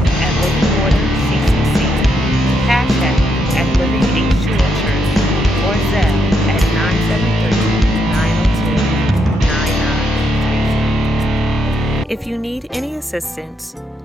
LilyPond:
<<
  \new Staff \with { instrumentName = "Distorted electric guitar" } { \clef bass \time 4/4 \key a \dorian \tempo 4 = 104 <d, a, d>2.~ <d, a, d>8 <c g c'>8~ | <c g c'>2. <c g c'>8 r8 | <g, d g>2.~ <g, d g>8 <a, e a>8~ | <a, e a>2. <a, e a>8 r8 |
<d, a, d>1 | }
  \new Staff \with { instrumentName = "Overdriven electric guitar" } { \clef bass \time 4/4 \key a \dorian <d, a, d>4. <d, a, d>2 <c g c'>8~ | <c g c'>4 <c g c'>2~ <c g c'>8 r8 | <g, d g>4. <g, d g>2 <a, e a>8~ | <a, e a>4 <a, e a>2~ <a, e a>8 r8 |
<d, a, d>1 | }
  \new Staff \with { instrumentName = "Fingered electric bass" } { \clef bass \time 4/4 \key a \dorian d,,8 d,,8 d,,8 d,,8 c,8 d,,8 d,,8 c,8 | c,8 c,8 c,8 c,8 a,,8 c,8 a,,4 | g,,8 g,,8 g,,8 g,,8 e,,8 g,,8 g,,8 a,,8 | a,,8 a,,8 a,,8 a,,8 g,,8 a,,8 cis,4 |
d,,1 | }
  \new DrumStaff \with { instrumentName = "Drums" } \drummode { \time 4/4 <cymc bd>4 <hho sn>8 bd8 hho8 bd8 <hho sn>8 bd8 | hho4 <hho sn>8 bd8 hho8 bd8 <hho sn>8 bd8 | <hho bd>4 <hho sn>8 bd8 hho8 bd8 <hho sn>8 bd8 | hho4 <hho sn>8 bd8 hho8 bd8 sn8 toml16 tomfh16 |
<cymc bd>4 r4 r4 r4 | }
>>